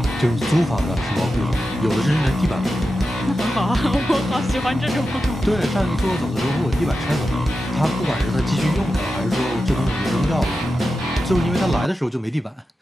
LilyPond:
<<
  \new Staff \with { instrumentName = "Distorted electric guitar" } { \clef bass \time 4/4 \key b \mixolydian \tempo 4 = 162 <e, b, e>8 <e, b,>8 <e, b, e>8 <e, b,>8 <e, b,>8 <e, b, e>8 <e, b,>8 <e, b,>8 | <b, fis b>8 <b, fis>8 <b, fis>8 <b, fis b>8 <b, fis>8 <b, fis>8 <b, fis>8 <b, fis>8 | <b, fis b>8 <b, fis>8 <b, fis b>8 <b, fis>8 <b, fis>8 <b, fis b>8 <b, fis>8 <b, fis>8 | <e, b, e>8 <e, b,>8 <e, b,>8 <e, b, e>8 <e, b,>8 <e, b,>8 <e, b,>8 <e, b,>8 |
<e, b, e>8 <e, b,>8 <e, b, e>8 <e, b,>8 <e, b,>8 <e, b, e>8 <e, b,>8 <e, b,>8 | <b, fis b>8 <b, fis>8 <b, fis>8 <b, fis b>8 <b, fis>8 <b, fis>8 <b, fis>8 <b, fis>8 | <b, fis b>8 <b, fis>8 <b, fis b>8 <b, fis>8 <b, fis>8 <b, fis b>8 <b, fis>8 <b, fis>8 | <e, b, e>8 <e, b,>8 <e, b,>8 <e, b, e>8 <e, b,>8 <e, b,>8 <e, b,>8 <e, b,>8 | }
  \new Staff \with { instrumentName = "Distorted electric guitar" } { \clef bass \time 4/4 \key b \mixolydian r1 | r1 | r1 | r1 |
r1 | r1 | r1 | <e, b, e>8 <e, b,>8 <e, b,>8 <e, b, e>8 <e, b,>8 <e, b,>8 <e, b,>8 <e, b,>8 | }
  \new Staff \with { instrumentName = "Picked electric bass" } { \clef bass \time 4/4 \key b \mixolydian e,,4 e,,4 e,,8 e,,8 e,,8 b,,8 | b,,8 b,,8 b,,8 b,,8 b,,8 b,,8 b,,8 fis,,8 | b,,4 b,,4 b,,8 b,,8 b,,8 fis,8 | e,,8 e,,8 e,,8 e,,8 e,,8 e,,8 e,,8 b,,8 |
e,,4 e,,4 e,,8 e,,8 e,,8 b,,8 | b,,8 b,,8 b,,8 b,,8 b,,8 b,,8 b,,8 fis,,8 | b,,4 b,,4 b,,8 b,,8 b,,8 fis,8 | e,,8 e,,8 e,,8 e,,8 e,,8 e,,8 e,,8 b,,8 | }
  \new DrumStaff \with { instrumentName = "Drums" } \drummode { \time 4/4 <hho bd>4 <hho sn>4 <hho bd>8 bd8 <hho sn>8 bd8 | <hho bd>4 <hho sn>4 <hho bd>8 bd8 <hho sn>8 bd8 | <hho bd>4 <hho sn>4 <hho bd>8 bd8 <hho sn>8 sn8 | <hho bd>4 <hho sn>4 <hho bd>8 bd8 <hho sn>8 bd8 |
<hho bd>4 <hho sn>4 <hho bd>8 bd8 <hho sn>8 bd8 | <hho bd>4 <hho sn>4 <hho bd>8 bd8 <hho sn>8 bd8 | <hho bd>4 <hho sn>4 <hho bd>8 bd8 <hho sn>8 bd8 | <hho bd>4 <hho sn>4 <hho bd>8 bd8 <hho sn>8 bd8 | }
>>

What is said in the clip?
就是你租房子是毛坯房，有的甚至连地板都没有。那很好啊，我好喜欢这种。对，上一个租客走的时候会把地板拆走，他不管是他继续用啊，还是说这东西我就扔掉了，就是因为他来的时候就没地板，